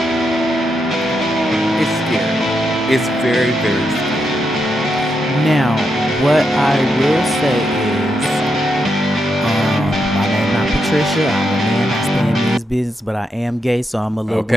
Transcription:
0.00 E3 G3 B3 E4
0.91 E3 G3 B3 E4
1.21 E3 G3 B3 E4
1.51 A2 E3 A3 C4 E4
1.82 A3 C4 E4
2.13 E3 A3 C4 E4
2.41 A3 C4 E4
3.34 E3 A3 C4 E4
3.64 A3 C4 E4
3.95 D3 A3 C4 F#4
4.25 A3 C4 F#4
4.54 D3 A3 C4 F#4
4.85 A3 C4 F#4
5.77 D3 A3 C4 F#4
6.08 A3 C4 F#4
6.39 D3 A3 C4 F#4
6.70 A3 C4 F#4
7.01 D3 A3 C4 F#4
7.31 A3 C4 F#4
8.22 D3 A3 C4 F#4
8.54 A3 C4 F#4
8.85 G2 D3 G3 B3 D4 G4
9.16 G3 B3 D4 G4
9.46 G2 D3 G3 B3 D4 G4
9.62 G3 B3 D4 G4
9.78 muted overdriven electric guitar stroke
9.92 G3 B3 D4 G4
10.22 G3 B3 D4 G4
10.67 G2 D3 G3 B3 D4 G4
10.84 G3 B3 D4 G4
10.98 G3 B3 D4 G4
11.13 G3 B3 D4 G4
11.28 G2 D3 G3 B3 D4 G4
11.59 G3 B3 D4 G4
11.89 G2 D3 G3 B3 D4 G4
12.04 G3 B3 D4 G4
12.20 muted overdriven electric guitar stroke
12.35 G3 B3 D4 G4

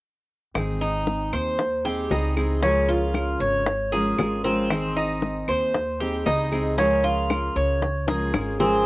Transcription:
0.55 G#1 D#3 C4 D#4 G#4, high bongo, claves
0.81 D#4, high bongo
1.07 high bongo
1.33 D#2 C5, claves
1.59 muted steel-string acoustic guitar stroke, high bongo
1.85 G3 C4 D#4 G4 G#4, high bongo
2.10 C#2 G3 C4 D#4 G#4, high bongo, low bongo
2.36 G3 C4 D#4 G#4, high bongo, claves
2.62 C#3 F3 G#3 C#4 F4 A#4, high bongo
2.88 F4, high bongo
3.14 high bongo, claves
3.40 G#1 C#5
3.66 muted steel-string acoustic guitar stroke, high bongo
3.92 F3 G#3 C#4 F4 G#4 A#4, high bongo
4.18 G#1 G#3 C#4 F4 A#4, high bongo, low bongo, claves
4.43 F3 G#3 C4 C#4 F4 A#4, high bongo
4.70 D#3 C4 D#4 G#4, high bongo, claves
4.96 D#4, high bongo
5.22 high bongo
5.48 D#2 C5, claves
5.74 muted steel-string acoustic guitar stroke, high bongo
6.00 G3 C4 D#4 G4 G#4, high bongo
6.25 C#2 G3 C4 D#4 G#4, high bongo, low bongo
6.52 G3 C4 D#4 G#4, high bongo, claves
6.77 C#3 F3 G#3 C#4 F4 A#4, high bongo
7.04 F4, high bongo
7.30 high bongo, claves
7.56 C#2 C#5
7.81 muted steel-string acoustic guitar stroke, high bongo
8.07 F3 G#3 C#4 F4 G#4 A#4, high bongo
8.33 G#1 G#3 C#4 F4 A#4, high bongo, claves
8.59 F3 G#3 C4 C#4 F4 G#4 A#4, low bongo

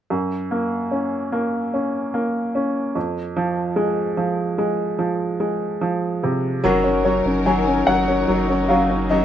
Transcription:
0.10 F#2
0.51 A#3
0.91 C#4
1.32 A#3
1.74 C#4
2.14 A#3
2.55 C#4
2.95 F2
3.36 F3
3.76 G#3
4.17 F3
4.58 G#3
4.99 F3
5.40 G#3
5.81 F3
6.23 C3
6.64 F#1 D#3 F#3 C#4 D#4 F#4 A#4
6.84 C#4
7.04 F#3 C#4 F#4 A#4 C#5
7.25 F#1 C#4
7.45 D#3 F#3 C#4 F#4 A#4 G#5
7.67 C#4
7.87 F#1 F#3 F#5
8.08 C#4
8.28 F#1 F#3
8.49 C#4
8.69 F#3 C#4 F#4 A#4 F5
8.90 C#4
9.09 D#3 F#3 C#4 F#4 A#4 D#5

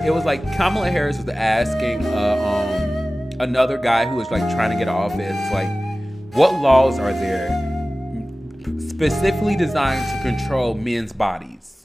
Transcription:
Already playing: F1 F3 D#4 G4 G#4 F5
0.43 G1 G5
0.83 C2
1.55 D5
1.61 D2 D#5
1.95 C4 D#4
2.00 D#2 F4 D#5
2.06 G4
2.78 D2
3.18 C2
3.57 D#5
3.95 D#2 A#5
4.31 F2 F3 D#4
4.37 F4 F5
4.42 G#4
5.08 F#5
5.13 G2 G5
5.53 G#2
6.32 D2 G#5
6.66 C4 D#4
6.71 D#2 F4 F5
6.76 G4
7.49 D2
7.88 C2
8.67 D#2
9.02 F3 D#4
9.06 F1 G4 F5
9.12 G#4
9.50 G5
9.59 F5
9.69 D#5
9.78 F5
9.85 G1 G5
10.24 C2

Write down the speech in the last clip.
It was like Kamala Harris was asking uh, um another guy who was like trying to get office, like, what laws are there specifically designed to control men's bodies?